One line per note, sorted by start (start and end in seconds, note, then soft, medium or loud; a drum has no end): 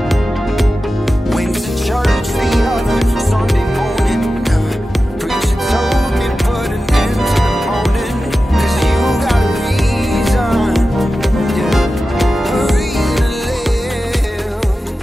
0.00 4.83 D#3 medium
0.00 0.31 G#3 medium
0.00 1.62 G#3 medium
0.00 0.32 C4 medium
0.00 4.83 C4 medium
0.00 0.33 D#4 medium
0.00 0.31 F4 medium
0.00 1.62 F4 medium
0.00 0.33 G#4 medium
0.00 0.33 C5 medium
0.00 0.33 F5 medium
0.05 0.44 F1 loud
0.05 0.33 F3 medium
0.05 0.34 C4 medium
0.05 0.34 D#4 medium
0.05 0.35 G#4 medium
0.33 0.70 G#3 medium
0.33 0.70 C4 medium
0.33 0.71 D#4 medium
0.33 0.70 F4 medium
0.33 0.71 G#4 medium
0.33 0.71 C5 medium
0.33 0.71 F5 medium
0.45 0.84 G1 loud
0.45 0.74 F3 medium
0.45 0.74 C4 medium
0.45 0.75 D#4 medium
0.45 0.75 G#4 medium
0.86 1.25 G#1 medium
0.86 1.14 F3 medium
0.86 1.14 C4 medium
0.86 1.15 D#4 medium
0.86 1.15 G#4 medium
1.25 1.64 A#1 loud
1.25 1.54 F3 medium
1.25 1.54 C4 medium
1.25 1.54 D#4 medium
1.25 1.54 G#4 medium
1.65 2.04 C2 loud
1.65 1.94 C3 medium
1.65 1.95 A#3 medium
1.65 4.85 A#3 medium
1.65 1.95 D#4 medium
1.65 11.28 G4 medium
1.65 1.95 G4 medium
2.05 2.45 G2 loud
2.05 2.35 C3 medium
2.05 2.17 D#3 loud
2.05 2.17 G3 loud
2.05 2.17 A#3 loud
2.05 2.35 A#3 medium
2.05 2.35 D#4 medium
2.05 2.19 G4 loud
2.05 2.35 G4 medium
2.05 2.19 C5 medium
2.05 2.19 D#5 loud
2.05 2.19 A#5 loud
2.33 2.82 A#3 loud
2.33 2.83 D#4 medium
2.33 2.83 G4 loud
2.33 2.83 A#4 loud
2.33 2.83 C5 medium
2.33 2.83 G5 loud
2.46 2.71 D#2 loud
2.46 2.75 C3 medium
2.46 2.75 A#3 medium
2.46 2.76 D#4 medium
2.46 2.76 G4 medium
2.73 muted upright bass stroke soft
2.85 3.25 A#2 medium
2.85 3.15 C3 medium
2.85 2.98 A#3 medium
2.85 3.15 A#3 medium
2.85 2.98 D#4 medium
2.85 3.15 D#4 medium
2.85 3.00 D#4 medium
2.85 2.99 G4 medium
2.85 3.15 G4 medium
2.85 3.00 A#4 medium
2.85 3.00 C5 medium
2.85 3.00 G5 medium
3.13 3.19 D#3 medium
3.13 3.20 G3 medium
3.13 3.20 A#3 medium
3.13 3.21 G4 medium
3.13 3.21 C5 medium
3.13 3.21 D#5 medium
3.13 3.21 A#5 medium
3.26 3.65 G2 loud
3.26 3.55 C3 medium
3.26 3.55 A#3 medium
3.26 4.44 A#3 medium
3.26 4.44 D#4 medium
3.26 3.56 D#4 medium
3.26 4.44 G4 medium
3.26 3.56 G4 medium
3.26 4.43 A#4 medium
3.26 4.44 C5 medium
3.26 4.44 G5 loud
3.67 3.92 C3 loud
3.67 3.95 C3 medium
3.67 3.95 A#3 medium
3.67 3.96 D#4 medium
3.67 3.96 G4 medium
3.94 muted upright bass stroke soft
4.07 4.46 A#2 loud
4.07 4.36 C3 medium
4.07 4.36 A#3 medium
4.07 4.36 D#4 medium
4.07 4.37 G4 medium
4.48 4.87 G#2 loud
4.48 4.76 C3 medium
4.48 4.76 A#3 medium
4.48 4.77 D#4 medium
4.48 4.77 G4 medium
4.88 5.16 G2 medium
4.88 5.13 G2 medium
4.88 8.07 F3 medium
4.88 5.16 F3 medium
4.88 8.07 B3 medium
4.88 5.17 B3 medium
4.88 8.07 D4 medium
4.88 5.17 D4 medium
5.17 muted upright bass stroke soft
5.29 5.67 F2 loud
5.29 5.57 G2 medium
5.29 5.42 D3 loud
5.29 5.57 F3 medium
5.29 5.42 F3 loud
5.29 5.41 B3 medium
5.29 5.57 B3 medium
5.29 5.57 D4 medium
5.29 5.42 G4 medium
5.29 5.42 D5 medium
5.29 5.42 F5 medium
5.29 5.42 B5 loud
5.57 6.06 B3 medium
5.57 6.06 D4 medium
5.57 6.06 F4 loud
5.57 6.06 G4 medium
5.57 6.06 B4 medium
5.57 6.07 D5 medium
5.57 6.07 G5 loud
5.69 6.07 D2 medium
5.69 5.97 G2 medium
5.69 5.97 F3 medium
5.69 5.97 B3 medium
5.69 5.98 D4 medium
6.09 6.48 B1 medium
6.09 6.37 G2 medium
6.09 6.38 F3 medium
6.09 6.34 B3 medium
6.09 6.38 B3 medium
6.09 6.34 D4 medium
6.09 6.38 D4 medium
6.09 6.35 F4 medium
6.09 6.34 G4 medium
6.09 6.34 B4 medium
6.09 6.35 D5 medium
6.09 6.35 G5 medium
6.37 6.48 B3 medium
6.37 6.49 D4 medium
6.37 6.50 D4 medium
6.37 6.49 F4 medium
6.37 6.50 G4 medium
6.37 6.50 B4 medium
6.37 6.50 F5 medium
6.49 6.88 G1 loud
6.49 6.77 G2 soft
6.49 6.77 F3 medium
6.49 6.78 B3 medium
6.49 6.78 D4 medium
6.88 7.27 G#1 loud
6.88 7.17 G2 medium
6.88 7.17 F3 medium
6.88 7.04 F3 medium
6.88 7.18 B3 medium
6.88 7.03 B3 loud
6.88 7.18 D4 medium
6.88 7.03 D4 loud
6.93 7.04 B4 medium
6.93 7.05 F5 medium
6.93 7.04 G5 medium
6.93 7.05 D6 loud
7.16 7.66 D3 loud
7.16 7.66 F3 loud
7.16 7.66 B3 loud
7.16 7.67 G4 medium
7.16 7.67 D5 loud
7.16 7.66 F5 loud
7.16 7.67 B5 loud
7.28 7.54 G1 loud
7.28 7.57 G2 medium
7.28 7.58 F3 medium
7.28 7.58 B3 medium
7.28 7.58 D4 medium
7.55 muted upright bass stroke soft
7.68 7.82 B1 medium
7.68 7.98 G2 medium
7.68 7.80 D3 medium
7.68 7.80 F3 medium
7.68 7.98 F3 medium
7.68 7.81 B3 medium
7.68 7.98 B3 medium
7.68 7.98 D4 medium
7.68 7.82 G4 medium
7.68 7.82 D5 medium
7.68 7.83 F5 medium
7.68 7.83 B5 medium
7.82 7.95 G1 medium
7.95 8.07 F1 medium
7.95 8.03 B3 medium
7.95 8.02 D4 medium
7.95 8.04 F4 medium
7.95 8.03 G4 medium
7.95 8.03 B4 medium
7.95 8.03 D5 medium
7.95 8.03 G5 medium
8.08 8.48 C2 medium
8.08 8.37 C3 medium
8.08 8.38 G3 medium
8.08 11.28 A#3 medium
8.08 8.38 A#3 medium
8.08 11.28 C4 medium
8.08 11.28 D#4 medium
8.08 8.38 D#4 medium
8.49 8.88 D2 loud
8.49 8.78 C3 medium
8.49 8.76 D#3 loud
8.49 8.78 G3 medium
8.49 8.76 G3 loud
8.49 8.78 A#3 medium
8.49 8.76 A#3 loud
8.49 8.79 D#4 medium
8.49 8.76 G4 loud
8.49 8.76 C5 medium
8.49 8.77 D#5 loud
8.49 8.76 A#5 loud
8.78 9.17 A#3 loud
8.78 9.17 D#4 loud
8.78 9.18 D#4 loud
8.78 9.17 G4 loud
8.78 9.18 A#4 loud
8.78 9.18 C5 loud
8.78 9.18 G5 loud
8.89 9.28 D#2 loud
8.89 9.18 C3 medium
8.89 9.19 G3 medium
8.89 9.19 A#3 medium
8.89 9.19 D#4 medium
9.29 9.55 F2 medium
9.29 9.58 C3 medium
9.29 9.58 G3 medium
9.29 9.58 A#3 medium
9.29 9.68 A#3 medium
9.29 9.58 D#4 medium
9.29 9.68 D#4 loud
9.29 9.69 D#4 medium
9.29 9.68 G4 medium
9.29 9.69 A#4 medium
9.29 9.69 G5 loud
9.34 9.69 C5 medium
9.57 muted upright bass stroke soft
9.69 10.09 G2 loud
9.69 9.99 C3 medium
9.69 10.87 D#3 medium
9.69 10.87 G3 medium
9.69 9.99 G3 medium
9.69 9.99 A#3 medium
9.69 10.88 A#3 medium
9.69 10.86 C4 medium
9.69 10.00 D#4 medium
9.69 10.88 D#4 medium
9.69 10.88 G4 medium
9.73 10.89 C5 medium
10.10 10.49 G#2 loud
10.10 10.39 C3 medium
10.10 10.39 G3 medium
10.10 10.39 A#3 medium
10.10 10.40 D#4 medium
10.49 10.89 A#2 loud
10.49 10.79 C3 medium
10.49 10.80 G3 medium
10.49 10.80 A#3 medium
10.49 10.80 D#4 medium
10.90 11.29 C3 medium
10.90 11.20 C3 medium
10.90 11.04 D#3 medium
10.90 11.04 G3 medium
10.90 11.20 G3 medium
10.90 11.04 A#3 medium
10.90 11.20 A#3 medium
10.90 11.20 D#4 medium
10.94 11.06 G3 medium
10.94 11.06 C4 medium
10.94 11.06 D#4 medium
10.94 11.06 A#4 medium
11.19 11.26 D#3 medium
11.19 11.25 G3 medium
11.19 11.26 A#3 medium
11.19 11.25 C4 medium
11.19 11.27 D#4 medium
11.19 11.27 G4 medium
11.19 11.27 C5 medium
11.31 11.70 D2 loud
11.31 11.60 D3 soft
11.31 11.57 F3 medium
11.31 11.60 G#3 medium
11.31 11.57 G#3 medium
11.31 11.58 G#3 medium
11.31 11.57 C4 medium
11.31 11.61 C4 medium
11.31 11.58 D4 medium
11.31 11.58 F4 medium
11.31 11.61 F4 medium
11.31 11.58 C5 loud
11.58 11.70 F3 medium
11.58 11.70 G#3 medium
11.58 11.71 C4 medium
11.58 11.73 C4 medium
11.58 11.71 D4 medium
11.58 11.73 D#4 medium
11.58 11.73 F4 medium
11.58 11.71 G#4 medium
11.58 11.73 G#4 medium
11.58 11.73 D#5 loud
11.71 12.10 C2 loud
11.71 12.00 D3 medium
11.71 12.00 G#3 medium
11.71 11.85 G#3 medium
11.71 12.01 C4 medium
11.71 11.86 C4 medium
11.71 11.86 D4 medium
11.71 11.85 F4 medium
11.71 12.01 F4 medium
11.71 11.85 G#4 medium
11.71 11.85 C5 medium
11.71 11.85 F5 loud
12.00 12.76 B3 medium
12.00 12.76 D4 medium
12.00 12.76 F4 loud
12.00 12.77 G#4 medium
12.00 12.77 B4 medium
12.00 12.76 F5 loud
12.12 12.51 G1 loud
12.12 12.41 G3 medium
12.12 12.41 B3 medium
12.12 12.41 F4 medium
12.12 12.41 G#4 medium
12.52 12.92 B1 loud
12.52 12.77 F3 medium
12.52 12.80 G3 medium
12.52 12.77 G#3 medium
12.52 12.81 B3 medium
12.52 12.77 B3 medium
12.52 12.77 D4 medium
12.52 12.81 F4 medium
12.52 12.81 G#4 medium
12.52 12.78 G#4 medium
12.93 13.18 C2 loud
12.93 13.14 C3 medium
12.93 13.19 C3 medium
12.93 13.17 D#3 medium
12.93 13.19 G3 loud
12.93 13.17 A#3 medium
12.93 13.15 A#3 medium
12.93 13.19 A#3 medium
12.93 13.17 C4 medium
12.93 13.18 D4 medium
12.93 13.15 D#4 medium
12.93 13.19 D#4 loud
12.93 13.18 G4 medium
12.93 13.15 G4 medium
12.93 13.19 A#4 medium
12.93 13.19 D#5 medium
12.93 13.19 G5 medium
12.93 13.19 C6 medium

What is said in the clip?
Went to church the other Sunday morning. Preacher told me put an end to the moaning. Cause you got a reason. Yeah. A reason to live.